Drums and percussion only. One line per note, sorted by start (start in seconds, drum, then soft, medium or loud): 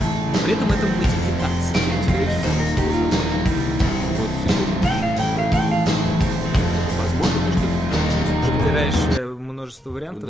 0.00 kick medium
0.00 open hi-hat medium
0.00 shaker loud
0.34 snare loud
0.34 open hi-hat medium
0.34 shaker medium
0.69 kick medium
0.69 open hi-hat medium
0.69 shaker medium
1.04 kick loud
1.04 open hi-hat medium
1.04 shaker medium
1.39 open hi-hat medium
1.74 snare loud
1.74 open hi-hat medium
1.74 shaker medium
2.08 kick medium
2.08 open hi-hat soft
2.08 shaker medium
2.43 open hi-hat medium
2.43 shaker medium
2.77 kick medium
2.77 open hi-hat medium
2.77 shaker medium
3.11 snare loud
3.11 open hi-hat medium
3.11 shaker medium
3.29 snare soft
3.46 kick loud
3.46 open hi-hat medium
3.46 shaker loud
3.79 kick loud
3.79 open hi-hat medium
3.79 shaker medium
4.15 open hi-hat medium
4.15 shaker medium
4.48 snare loud
4.48 open hi-hat medium
4.48 shaker medium
4.82 kick medium
4.82 open hi-hat medium
4.82 shaker medium
5.17 open hi-hat medium
5.17 shaker medium
5.52 kick medium
5.52 open hi-hat medium
5.52 shaker medium
5.86 snare loud
5.86 open hi-hat medium
5.86 shaker medium
6.21 kick medium
6.21 open hi-hat medium
6.21 shaker medium
6.55 kick loud
6.55 open hi-hat medium
6.55 shaker medium
6.73 snare soft
6.89 open hi-hat medium
6.89 shaker medium
7.07 shaker soft
7.23 snare loud
7.23 open hi-hat medium
7.23 shaker medium
7.57 kick medium
7.57 open hi-hat medium
7.57 shaker medium
7.74 shaker soft
7.92 snare medium
7.92 shaker medium
8.09 snare soft
8.26 shaker medium
8.42 mid tom medium
8.60 mid tom medium
8.60 shaker medium
8.94 floor tom loud
8.94 shaker medium
9.10 snare loud
9.10 shaker soft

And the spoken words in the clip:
Но при этом это модификация. Я теряюсь в само-самосомнениях. Вот серьезно, без шуток. Поэтому, возможно, то, что это к Блицкригу что-то. Перебираешь э, множество вариантов.